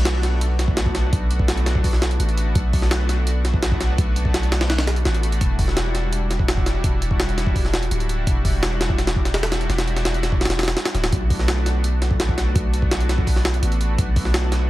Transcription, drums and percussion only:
0.05 snare loud
0.05 closed hi-hat medium
0.23 snare soft
0.23 closed hi-hat medium
0.41 closed hi-hat medium
0.59 snare soft
0.59 closed hi-hat medium
0.68 kick loud
0.77 snare loud
0.77 closed hi-hat medium
0.86 kick loud
0.95 snare medium
0.95 closed hi-hat medium
1.13 kick loud
1.13 closed hi-hat medium
1.31 closed hi-hat medium
1.39 kick loud
1.48 snare loud
1.48 closed hi-hat medium
1.57 closed hi-hat soft
1.66 snare medium
1.66 closed hi-hat medium
1.75 kick loud
1.84 kick medium
1.84 open hi-hat medium
1.93 snare soft
2.02 snare loud
2.02 closed hi-hat medium
2.11 closed hi-hat soft
2.20 closed hi-hat medium
2.29 closed hi-hat soft
2.37 closed hi-hat medium
2.55 kick loud
2.55 closed hi-hat medium
2.73 kick loud
2.73 open hi-hat medium
2.82 snare soft
2.91 snare loud
2.91 closed hi-hat medium
3.09 snare soft
3.09 closed hi-hat medium
3.27 closed hi-hat medium
3.45 snare soft
3.45 closed hi-hat medium
3.54 kick loud
3.63 snare loud
3.63 closed hi-hat medium
3.72 kick loud
3.80 snare medium
3.80 closed hi-hat medium
3.98 kick loud
3.98 closed hi-hat medium
4.16 closed hi-hat medium
4.25 kick loud
4.34 snare loud
4.34 closed hi-hat loud
4.43 closed hi-hat soft
4.52 snare loud
4.52 closed hi-hat medium
4.61 snare loud
4.61 closed hi-hat medium
4.70 snare loud
4.70 closed hi-hat medium
4.78 snare loud
4.78 closed hi-hat medium
4.87 snare loud
4.87 closed hi-hat medium
4.96 closed hi-hat soft
5.05 snare loud
5.05 closed hi-hat medium
5.14 closed hi-hat soft
5.23 closed hi-hat medium
5.32 closed hi-hat medium
5.41 kick loud
5.41 closed hi-hat medium
5.59 kick loud
5.59 open hi-hat medium
5.68 snare soft
5.77 snare loud
5.77 closed hi-hat medium
5.95 snare soft
5.95 closed hi-hat medium
6.13 closed hi-hat medium
6.31 snare soft
6.31 closed hi-hat medium
6.39 kick loud
6.48 snare loud
6.48 closed hi-hat medium
6.57 kick loud
6.66 snare medium
6.66 closed hi-hat medium
6.84 kick loud
6.84 closed hi-hat medium
7.02 closed hi-hat medium
7.11 kick loud
7.20 snare loud
7.20 closed hi-hat medium
7.29 closed hi-hat soft
7.38 snare medium
7.38 closed hi-hat medium
7.47 kick loud
7.56 kick medium
7.56 open hi-hat medium
7.65 snare soft
7.74 snare loud
7.74 closed hi-hat medium
7.83 closed hi-hat soft
7.91 closed hi-hat medium
8.00 closed hi-hat soft
8.09 closed hi-hat medium
8.27 kick loud
8.27 closed hi-hat medium
8.45 kick loud
8.45 open hi-hat medium
8.63 snare loud
8.63 closed hi-hat medium
8.81 snare loud
8.81 closed hi-hat medium
8.89 kick medium
8.98 snare medium
8.98 closed hi-hat medium
9.07 snare loud
9.07 closed hi-hat medium
9.16 kick medium
9.25 snare medium
9.25 closed hi-hat medium
9.34 snare loud
9.34 closed hi-hat medium
9.43 snare loud
9.43 closed hi-hat medium
9.52 snare loud
9.52 closed hi-hat medium
9.61 closed hi-hat soft
9.70 snare medium
9.70 closed hi-hat medium
9.78 snare loud
9.78 closed hi-hat medium
9.88 closed hi-hat soft
9.96 snare medium
9.96 closed hi-hat medium
10.05 snare loud
10.05 closed hi-hat loud
10.14 closed hi-hat soft
10.23 snare medium
10.23 closed hi-hat medium
10.32 kick medium
10.41 snare medium
10.41 closed hi-hat medium
10.45 snare medium
10.45 closed hi-hat medium
10.50 snare loud
10.50 closed hi-hat medium
10.59 snare medium
10.59 closed hi-hat medium
10.63 snare medium
10.63 closed hi-hat medium
10.68 snare loud
10.68 closed hi-hat medium
10.77 snare loud
10.77 closed hi-hat medium
10.85 snare loud
10.85 closed hi-hat medium
10.95 snare soft
10.95 closed hi-hat medium
11.04 snare loud
11.04 closed hi-hat medium
11.12 kick loud
11.12 closed hi-hat medium
11.30 kick loud
11.30 open hi-hat medium
11.39 snare soft
11.48 snare loud
11.48 closed hi-hat medium
11.66 snare soft
11.66 closed hi-hat medium
11.84 closed hi-hat medium
12.02 snare soft
12.02 closed hi-hat medium
12.11 kick medium
12.20 snare loud
12.20 closed hi-hat medium
12.29 kick loud
12.38 snare medium
12.38 closed hi-hat medium
12.55 kick loud
12.55 closed hi-hat medium
12.74 closed hi-hat medium
12.82 kick loud
12.91 snare loud
12.91 closed hi-hat medium
13.00 closed hi-hat soft
13.09 snare medium
13.09 closed hi-hat medium
13.18 kick loud
13.27 kick medium
13.27 open hi-hat medium
13.36 snare soft
13.45 snare loud
13.45 closed hi-hat medium
13.54 closed hi-hat soft
13.63 closed hi-hat medium
13.72 closed hi-hat soft
13.81 closed hi-hat medium
13.98 kick loud
13.98 closed hi-hat medium
14.16 kick loud
14.16 open hi-hat medium
14.25 snare soft
14.34 snare loud
14.34 closed hi-hat medium
14.52 snare soft
14.52 closed hi-hat medium

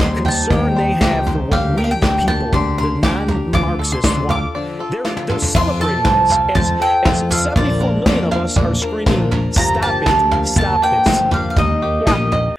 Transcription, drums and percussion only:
0.00 kick medium
0.00 snare medium
0.25 floor tom medium
0.50 kick medium
0.50 floor tom medium
1.01 kick loud
1.01 snare loud
1.26 floor tom medium
1.51 kick medium
1.51 floor tom loud
2.02 kick loud
2.02 snare medium
2.28 floor tom medium
2.53 kick medium
2.53 floor tom medium
3.03 kick loud
3.03 snare loud
3.28 floor tom medium
3.53 kick medium
3.53 floor tom loud
4.04 kick loud
4.04 snare medium
4.29 floor tom medium
5.05 snare medium
5.17 high tom medium
5.29 mid tom medium
5.42 floor tom medium
5.54 kick loud
5.54 floor tom loud
5.54 crash loud
6.05 kick loud
6.05 snare loud
6.30 floor tom medium
6.55 kick loud
6.55 floor tom loud
7.05 kick loud
7.05 snare loud
7.31 floor tom medium
7.56 kick loud
7.56 floor tom loud
8.06 kick loud
8.06 snare loud
8.31 floor tom medium
8.56 kick loud
8.56 floor tom loud
9.06 kick loud
9.06 snare loud
9.31 floor tom medium
9.56 kick loud
9.56 floor tom loud
10.06 kick loud
10.06 snare loud
10.31 floor tom medium
10.56 kick loud
10.56 floor tom loud
11.06 kick loud
11.06 snare loud
11.31 floor tom medium
11.57 kick loud
11.57 floor tom loud
12.07 kick loud
12.07 snare loud
12.32 floor tom medium

